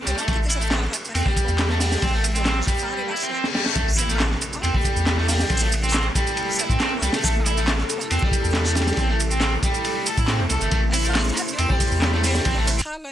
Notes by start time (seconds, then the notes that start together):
0.06 C2 G3, ride, shaker
0.18 A3, shaker
0.28 A1 A3, kick, ride, shaker
0.50 E4, ride, shaker
0.61 A3, shaker
0.71 snare, clap, ride, shaker
0.82 snare
0.93 ride, shaker
1.05 shaker
1.15 E2 C4, ride, shaker
1.26 G3, kick
1.36 kick, ride, shaker
1.48 E2, shaker
1.58 snare, clap, ride, shaker
1.70 A3, snare
1.80 G3, snare, open hi-hat, shaker
1.92 snare, shaker
2.02 A1 C4, kick, ride, shaker
2.14 A3
2.24 ride, shaker
2.35 C4, shaker
2.45 C4, snare, clap, ride, shaker
2.67 G3, kick, ride, shaker
2.79 ride, shaker
2.89 reverse cymbal
3.11 E4
3.22 C4
3.32 C4
3.44 snare
3.54 G3, snare
3.66 A3, snare
3.76 A1 C3 A3 E4 A4, kick, ride, impact, shaker
3.98 E4, ride, shaker
4.09 A3, shaker
4.20 snare, clap, ride, shaker
4.32 snare
4.42 ride, shaker
4.53 shaker
4.63 E2 C4, ride, shaker
4.74 G3, kick
4.85 kick, ride, shaker
4.96 E2, shaker
5.06 snare, clap, ride, shaker
5.18 A3, snare
5.29 G3, snare, open hi-hat, shaker
5.40 snare, shaker
5.50 A1 C4, kick, ride, shaker
5.62 A3
5.72 ride, shaker
5.83 C4, shaker
5.93 C4, snare, clap, ride, shaker
6.15 G3, kick, ride, shaker
6.27 ride, shaker
6.37 ride, shaker
6.59 E4, ride, shaker
6.70 A2 C4, kick, shaker
6.80 C4, snare, clap, ride, shaker
7.02 C2 G3, snare, ride, shaker
7.13 A3, snare, ride, shaker
7.24 A1 A3, kick, ride, shaker
7.46 E4, ride, shaker
7.57 A3, shaker
7.68 snare, clap, ride, shaker
7.79 snare
7.90 ride, shaker
8.01 shaker
8.11 E2 C4, ride, shaker
8.23 G3, kick
8.32 kick, ride, shaker
8.44 E2, shaker
8.54 snare, clap, ride, shaker
8.65 A3, snare
8.75 G3, snare, ride, shaker
8.81 snare, ride
8.87 snare, ride, shaker
8.92 snare, ride
8.97 A1 C4, kick, ride, shaker
9.09 A3
9.20 ride, shaker
9.31 C4, shaker
9.40 C4, snare, clap, ride, shaker
9.63 G3, kick, ride, shaker
9.74 ride, shaker
9.85 ride, shaker
10.06 A4, ride, shaker
10.18 A2 E4, kick, shaker
10.28 C4, snare, clap, ride, shaker
10.40 E2
10.50 C2 A4, snare, ride, shaker
10.61 G1 A3, shaker
10.71 A1 A3 C5, kick, ride, shaker
10.93 E4, open hi-hat, ride, shaker
11.05 A3, shaker
11.15 snare, clap, ride, shaker
11.26 snare
11.37 open hi-hat, ride, shaker
11.48 shaker
11.58 E2 C4, ride, shaker
11.70 G3, kick
11.80 kick, open hi-hat, ride, shaker
11.92 E2, shaker
12.02 snare, clap, ride, shaker
12.13 A3, snare
12.24 G3, snare, open hi-hat, shaker
12.35 snare, shaker
12.45 A1 C4, kick, ride, shaker
12.57 A3
12.67 open hi-hat, ride, shaker